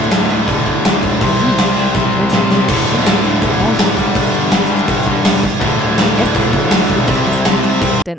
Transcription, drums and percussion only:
0.11 snare, crash
0.29 crash
0.48 kick, crash
0.66 kick, crash
0.85 snare, crash
1.03 kick, crash
1.21 kick, crash
1.40 crash
1.58 snare, crash
1.77 crash
1.95 kick, snare
2.32 snare
2.50 snare
2.68 kick, crash
2.87 crash
3.06 snare, crash
3.24 crash
3.42 kick, crash
3.60 kick, crash
3.79 snare, crash
3.97 kick, crash
4.15 kick, crash
4.34 crash
4.51 snare, crash
4.70 crash
4.88 kick, crash
5.06 kick, crash
5.25 snare, crash
5.43 kick, crash
5.61 kick, crash
5.79 crash
5.98 snare, crash
6.16 crash
6.35 kick, crash
6.53 kick, crash
6.71 snare, crash
6.90 kick, crash
7.07 kick, crash
7.26 crash
7.45 snare, crash
7.63 crash
7.81 kick, crash

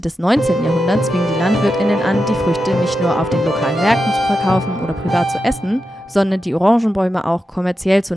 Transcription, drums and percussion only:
0.36 frame drum
0.95 frame drum
1.25 frame drum
1.54 frame drum
2.14 frame drum
2.43 frame drum
2.73 frame drum
3.32 frame drum
3.62 frame drum
3.91 frame drum
4.22 frame drum
4.49 frame drum
5.07 frame drum

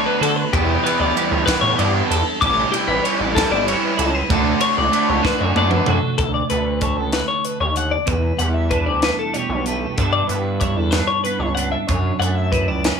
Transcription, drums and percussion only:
0.23 ride
0.53 kick, ride
0.86 ride
1.17 ride
1.48 kick, snare, ride
1.79 ride
2.11 ride
2.42 kick, ride
2.74 ride
3.05 ride
3.37 kick, snare, ride
3.68 ride
3.99 ride
4.30 kick, ride
4.61 ride
4.93 ride
5.25 kick, snare
5.56 high tom
5.71 mid tom
5.86 mid tom
6.18 kick, closed hi-hat
6.50 closed hi-hat
6.81 kick, closed hi-hat
7.13 snare, closed hi-hat
7.45 closed hi-hat
7.76 closed hi-hat
8.07 kick, closed hi-hat
8.39 closed hi-hat
8.71 kick, closed hi-hat
9.02 snare, closed hi-hat
9.34 closed hi-hat
9.66 closed hi-hat
9.98 kick, closed hi-hat
10.29 closed hi-hat
10.61 kick, closed hi-hat
10.92 snare, closed hi-hat
11.25 closed hi-hat
11.57 closed hi-hat
11.89 kick, closed hi-hat
12.22 closed hi-hat
12.53 kick, closed hi-hat
12.84 snare, closed hi-hat

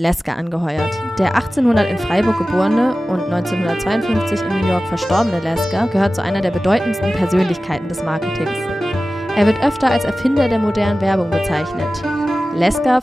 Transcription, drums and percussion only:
0.77 tabla tin, tabla ge
1.25 tabla tin, tabla ge
1.74 tabla na, tabla ge
2.22 tabla tin, tabla ge
2.69 tabla na
2.94 tabla na
3.17 tabla na
3.65 tabla te
3.77 tabla te
3.88 tabla ke
4.01 tabla te
4.13 tabla na, tabla ge
4.62 tabla tin, tabla ge
5.09 tabla na, tabla ge
5.34 tabla te
5.58 tabla tin, tabla ge
6.05 tabla tin, tabla ge
6.29 tabla na
6.41 tabla ke
6.53 tabla na, tabla ge
7.01 tabla tin, tabla ge
7.25 tabla na
7.37 tabla ke
7.49 tabla te
7.62 tabla te
7.73 tabla ke
7.85 tabla te
7.98 tabla na
8.45 tabla te
8.58 tabla te
8.69 tabla ke
8.81 tabla te
8.93 tabla na, tabla ge
9.42 tabla tin, tabla ge
9.89 tabla na, tabla ge
10.13 tabla ge
10.36 tabla tin, tabla ge
10.84 tabla tin, tabla ge
11.08 tabla na
11.32 tabla na, tabla ge
11.79 tabla tin, tabla ge
12.03 tabla na
12.27 tabla na
12.75 tabla na

